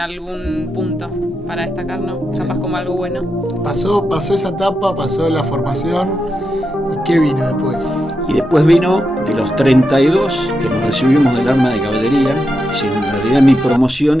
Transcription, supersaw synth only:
0.34 0.41 D#5 medium
0.45 0.52 D#4 medium
0.56 0.63 D#4 medium
0.67 0.74 F5 medium
0.78 0.85 D#4 medium
0.89 0.96 D#4 medium
1.00 1.07 G5 medium
1.11 1.18 F4 medium
1.22 1.29 F4 medium
1.33 1.40 D#5 medium
1.45 1.52 F4 medium
1.56 1.62 F4 medium
1.67 1.74 D5 medium
1.78 1.85 F4 medium
1.89 1.96 F5 medium
2.00 2.07 F4 medium
2.10 2.17 C5 medium
2.22 2.29 D#4 medium
2.33 2.40 D#4 medium
2.44 2.51 D#5 medium
2.55 2.62 D#4 medium
2.66 2.73 D#4 medium
2.77 2.84 D5 medium
2.88 2.95 F4 medium
2.99 3.06 F4 medium
3.10 3.17 C5 medium
3.21 3.28 F4 medium
3.32 3.39 F4 medium
3.43 3.50 A#4 medium
3.54 3.61 F4 medium
3.65 3.72 D5 medium
3.76 3.83 F4 medium
3.87 3.94 D#5 medium
3.98 4.05 G4 medium
4.09 4.16 G4 medium
4.20 4.27 F5 medium
4.31 4.38 G4 medium
4.42 4.49 G4 medium
4.53 4.60 G5 medium
4.64 4.71 G4 medium
4.75 4.82 G4 medium
4.86 4.93 D5 medium
4.97 5.04 G4 medium
5.09 5.15 G4 medium
5.19 5.26 D5 medium
5.30 5.37 G4 medium
5.42 5.48 F5 medium
5.52 5.59 G4 medium
5.63 5.71 F5 medium
5.74 5.82 G#4 medium
5.86 5.93 G#4 medium
5.96 6.04 G5 medium
6.08 6.15 G#4 medium
6.19 6.26 G#4 medium
6.30 6.37 G5 medium
6.41 6.48 G4 medium
6.52 6.59 G4 medium
6.63 6.70 F5 medium
6.74 6.81 G4 medium
6.85 6.92 G4 medium
6.96 7.03 G#5 medium
7.07 7.14 G4 medium
7.18 7.25 C6 medium
7.29 7.36 G4 medium
7.40 7.47 D#5 medium
7.51 7.58 D#4 medium
7.62 7.69 D#4 medium
7.73 7.80 F5 medium
7.85 7.91 D#4 medium
7.96 8.02 D#4 medium
8.07 8.13 G5 medium
8.17 8.24 F4 medium
8.28 8.35 F4 medium
8.40 8.46 D#5 medium
8.51 8.58 F4 medium
8.62 8.69 F4 medium
8.73 8.80 D5 medium
8.84 8.91 F4 medium
8.95 9.02 F5 medium
9.06 9.13 F4 medium
9.17 9.24 C5 medium
9.28 9.35 D#4 medium
9.39 9.46 D#4 medium
9.50 9.57 D#5 medium
9.61 9.68 D#4 medium
9.72 9.79 D#4 medium
9.83 9.90 D5 medium
9.94 10.01 F4 medium
10.05 10.12 F4 medium
10.16 10.23 C5 medium
10.27 10.34 F4 medium
10.38 10.45 F4 medium
10.49 10.56 A#4 medium
10.60 10.67 F4 medium
10.71 10.78 D5 medium
10.82 10.89 F4 medium
10.93 11.00 D#5 medium
11.04 11.11 G4 medium
11.15 11.22 G4 medium
11.26 11.33 F5 medium
11.37 11.44 G4 medium
11.48 11.55 G4 medium
11.59 11.66 G5 medium
11.70 11.77 G4 medium
11.81 11.88 G4 medium
11.92 11.99 D5 medium
12.03 12.10 G4 medium
12.14 12.21 G4 medium
12.25 12.32 D5 medium
12.36 12.43 G4 medium
12.47 12.54 F5 medium
12.58 12.65 G4 medium
12.69 12.76 F5 medium
12.80 12.87 G#4 medium
12.91 12.98 G#4 medium
13.02 13.09 G5 medium
13.13 13.20 G#4 medium
13.24 13.31 G#4 medium
13.35 13.42 G5 medium
13.47 13.54 G4 medium
13.58 13.65 G4 medium
13.69 13.76 F5 medium

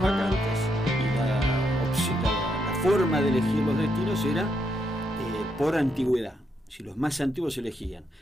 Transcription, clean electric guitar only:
0.04 0.31 G3 medium
0.32 0.86 A2 loud
0.87 1.41 C3 loud
1.42 1.97 C3 loud
1.97 2.23 F3 loud
2.24 6.07 A2 medium
2.24 6.09 A3 medium
2.24 6.09 C4 medium
2.24 6.10 E4 loud
2.24 6.11 A4 loud

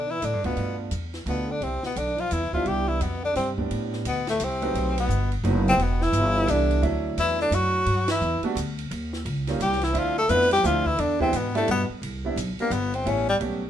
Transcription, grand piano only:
0.44 0.89 A3 medium
0.44 0.89 B3 soft
0.44 0.89 D4 medium
0.44 0.90 F4 medium
1.28 1.47 A3 medium
1.28 1.47 B3 soft
1.28 1.47 D4 soft
1.28 1.47 F4 medium
2.54 2.99 G3 medium
2.54 2.99 B3 soft
2.54 2.99 D4 medium
2.54 2.99 E4 medium
3.57 4.03 A2 soft
3.57 4.03 G3 soft
3.57 4.03 B3 soft
3.57 4.03 C4 soft
3.57 4.03 D4 medium
4.62 5.07 F#3 medium
4.62 5.07 A3 medium
4.62 5.07 C4 medium
4.62 5.07 D#4 medium
4.62 5.07 B4 medium
5.44 5.79 F#3 medium
5.44 5.79 A3 medium
5.44 5.79 B3 medium
5.44 5.79 C4 medium
5.44 5.79 D#4 medium
6.48 6.83 E3 soft
6.48 6.83 G3 soft
6.48 6.83 B3 soft
6.48 6.81 D4 soft
6.48 6.81 E4 medium
6.82 7.79 F#3 medium
6.82 7.79 A3 medium
6.82 7.79 C4 medium
6.82 7.79 D4 medium
6.82 7.79 E4 medium
8.43 8.55 G3 medium
8.43 8.55 A3 medium
8.43 8.55 B3 medium
8.43 8.55 D4 medium
8.43 8.55 F#4 medium
9.48 9.59 G3 medium
9.48 9.59 A#3 medium
9.48 9.60 C#4 medium
9.48 9.60 D#4 medium
9.48 9.60 F4 medium
9.93 10.14 F3 medium
9.93 10.14 A3 medium
9.93 10.14 C4 medium
9.93 10.14 D4 medium
9.93 10.14 E4 medium
10.28 10.49 F3 medium
10.28 10.49 A3 medium
10.28 10.49 C4 medium
10.28 10.49 D4 medium
10.28 10.49 E4 medium
10.63 10.83 F3 medium
10.63 10.84 A3 medium
10.63 10.84 C4 medium
10.63 10.84 D4 medium
10.63 10.84 E4 medium
11.20 11.32 E3 medium
11.20 11.32 G#3 medium
11.20 11.32 B3 medium
11.20 11.32 D4 medium
11.20 11.32 E4 medium
11.55 11.67 G3 medium
11.55 11.67 A3 medium
11.55 11.66 B3 medium
11.55 11.67 D4 medium
11.55 11.67 E4 medium
12.24 12.36 G3 medium
12.24 12.36 B3 medium
12.24 12.36 C4 medium
12.24 12.36 D4 medium
12.24 12.37 E4 medium
12.60 12.71 G3 medium
12.60 12.71 B3 medium
12.60 12.71 C4 medium
12.60 12.71 D4 medium
12.60 12.72 G4 medium
13.05 13.26 G3 medium
13.05 13.26 A3 medium
13.05 13.26 B3 medium
13.05 13.26 C#4 medium
13.05 13.26 E4 medium
13.41 13.60 G3 medium
13.41 13.61 A3 medium
13.41 13.61 B3 medium
13.41 13.61 C#4 medium
13.41 13.61 G4 medium

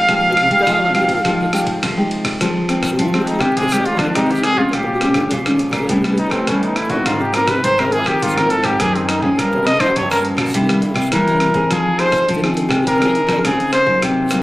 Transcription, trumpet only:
0.00 1.83 F5 loud
3.14 3.29 C4 medium
3.27 3.42 D#4 medium
3.40 3.58 G4 medium
3.57 3.74 G#4 medium
3.73 3.87 G4 medium
3.85 4.00 F4 medium
3.99 4.17 D4 medium
4.15 4.33 D#4 medium
4.31 4.45 G4 medium
4.44 4.60 G#4 loud
4.58 4.75 F4 medium
4.74 5.32 G4 medium
6.18 6.33 D#4 medium
6.31 6.50 C4 medium
6.48 6.65 C#4 medium
6.64 6.78 D#4 medium
6.76 6.92 E4 medium
6.90 7.07 F#4 medium
7.06 7.22 F4 medium
7.21 7.36 G4 medium
7.35 7.50 A#4 medium
7.49 7.66 B4 medium
7.64 7.81 C5 loud
7.80 7.94 A#4 medium
7.92 8.09 G#4 medium
8.07 8.24 G4 medium
8.23 8.39 F4 medium
8.37 8.52 A#4 medium
8.50 8.66 A4 medium
8.65 8.81 G4 medium
8.80 8.97 G#4 medium
8.96 9.09 C4 medium
9.08 9.23 D#4 medium
9.21 9.40 G#4 medium
9.38 9.67 A#4 medium
9.66 9.82 D#5 loud
9.80 9.98 C5 medium
9.96 10.10 C#5 medium
10.11 10.20 A#4 medium
11.12 11.73 A#4 medium
11.72 12.01 G#4 medium
11.99 12.28 C5 loud
12.87 13.47 A#4 medium
13.46 13.72 G#4 medium
13.73 14.00 C5 loud

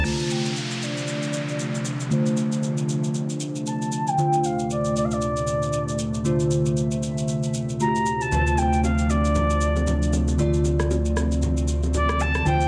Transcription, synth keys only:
0.03 2.07 D3 medium
0.03 2.07 A3 medium
0.03 2.08 F4 medium
0.03 2.08 C5 medium
2.10 4.14 D3 medium
2.10 4.14 A3 medium
2.10 4.14 F4 medium
2.10 4.15 C5 medium
4.17 6.21 D3 medium
4.17 6.21 A3 medium
4.17 6.21 F4 medium
4.17 6.22 C5 medium
6.24 7.77 D3 medium
6.24 7.77 A3 medium
6.24 7.77 F4 medium
6.24 7.78 C5 medium
7.80 8.30 D3 soft
7.80 8.31 A3 soft
7.80 8.31 F4 soft
7.80 7.88 F#4 soft
7.87 8.36 G4 medium
8.31 10.34 D3 medium
8.31 10.35 A3 medium
8.31 10.35 F4 medium
8.31 8.40 B4 medium
8.39 10.39 C5 medium
10.38 12.41 D3 medium
10.38 12.42 A3 medium
10.38 12.42 F4 medium
10.38 12.43 D5 medium
12.45 12.68 D3 medium
12.45 12.68 A3 medium
12.45 12.68 F4 medium
12.45 12.68 C5 medium

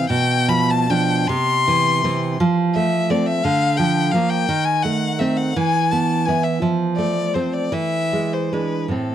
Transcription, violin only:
0.09 0.50 G5 loud
0.49 0.72 B5 loud
0.70 0.91 A5 loud
0.90 1.30 G5 loud
1.28 2.40 C6 loud
2.75 3.12 E5 loud
3.10 3.28 D5 medium
3.26 3.45 E5 loud
3.44 3.78 F5 loud
3.77 4.13 G5 loud
4.11 4.31 F5 medium
4.29 4.66 G5 loud
4.64 4.84 G#5 loud
4.82 5.20 F#5 loud
5.19 5.38 E5 medium
5.37 5.58 F#5 medium
5.56 5.93 G#5 loud
5.91 6.27 A5 loud
6.25 6.45 G#5 medium
6.43 6.62 E5 medium
6.97 7.35 D5 medium
7.34 7.55 C5 medium
7.53 7.74 D5 medium
7.72 8.35 E5 medium
8.33 8.54 C5 medium
8.53 8.92 B4 medium
8.93 9.15 A4 medium

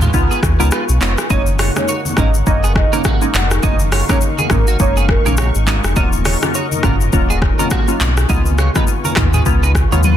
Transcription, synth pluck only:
0.14 0.56 G#3 medium
0.14 0.56 B3 medium
0.14 0.56 D#4 medium
0.14 0.56 F4 loud
0.59 0.98 G#3 medium
0.59 0.98 B3 medium
0.59 0.98 D#4 medium
0.59 0.98 F4 medium
1.01 1.28 G#3 medium
1.01 1.28 B3 medium
1.01 1.28 D#4 medium
1.01 1.29 F4 medium
1.30 1.72 G#3 loud
1.30 1.72 A#3 medium
1.30 1.72 C#4 medium
1.30 1.72 D#4 loud
1.76 1.93 G#3 medium
1.76 1.93 A#3 medium
1.76 1.93 C#4 medium
1.76 1.93 D#4 medium
2.17 2.38 G#3 medium
2.17 2.38 A#3 medium
2.17 2.38 C#4 medium
2.17 2.38 D#4 medium
2.47 2.89 G#3 loud
2.47 2.89 A#3 medium
2.47 2.89 C#4 medium
2.47 2.89 D#4 loud
2.92 3.10 G#3 medium
2.92 3.10 A#3 medium
2.92 3.10 C#4 medium
2.92 3.10 D#4 medium
3.22 3.39 G#3 medium
3.22 3.39 A#3 medium
3.22 3.39 C#4 medium
3.22 3.39 D#4 medium
3.63 4.05 G#3 loud
3.63 4.05 A#3 medium
3.63 4.05 C#4 medium
3.63 4.05 D#4 loud
4.09 4.26 G#3 medium
4.09 4.26 A#3 medium
4.09 4.26 C#4 medium
4.09 4.26 D#4 medium
4.50 4.71 G#3 medium
4.50 4.71 A#3 medium
4.50 4.71 C#4 medium
4.50 4.71 D#4 medium
4.80 5.22 G#3 medium
4.80 5.22 A#3 medium
4.80 5.22 C#4 medium
4.80 5.22 D#4 loud
5.25 5.64 G#3 medium
5.25 5.64 A#3 medium
5.25 5.64 C#4 medium
5.25 5.64 D#4 medium
5.67 5.94 G#3 medium
5.67 5.94 A#3 medium
5.67 5.94 C#4 medium
5.67 5.95 D#4 medium
5.96 6.38 F#3 medium
5.96 6.38 A#3 medium
5.96 6.38 C#4 medium
5.96 6.38 F4 loud
6.42 6.59 F#3 medium
6.42 6.59 A#3 medium
6.42 6.59 C#4 medium
6.42 6.59 F4 medium
6.83 7.04 F#3 medium
6.83 7.04 A#3 medium
6.83 7.04 C#4 medium
6.83 7.04 F4 medium
7.13 7.55 F#3 loud
7.13 7.55 A#3 medium
7.13 7.55 C#4 medium
7.13 7.55 F4 loud
7.59 7.76 F#3 medium
7.59 7.76 A#3 medium
7.59 7.76 C#4 medium
7.59 7.76 F4 medium
7.88 8.05 F#3 medium
7.88 8.05 A#3 medium
7.88 8.05 C#4 medium
7.88 8.05 F4 medium
8.29 8.71 G#3 loud
8.29 8.71 B3 medium
8.29 8.71 D#4 medium
8.29 8.72 F4 loud
8.75 8.92 G#3 medium
8.75 8.92 B3 medium
8.75 8.92 D#4 medium
8.75 8.93 F4 medium
9.16 9.37 G#3 medium
9.16 9.37 B3 medium
9.16 9.37 D#4 medium
9.16 9.37 F4 medium
9.46 9.88 G#3 loud
9.46 9.88 B3 medium
9.46 9.88 D#4 medium
9.46 9.88 F4 loud
9.92 10.17 G#3 medium
9.92 10.17 B3 medium
9.92 10.17 D#4 medium
9.92 10.17 F4 medium

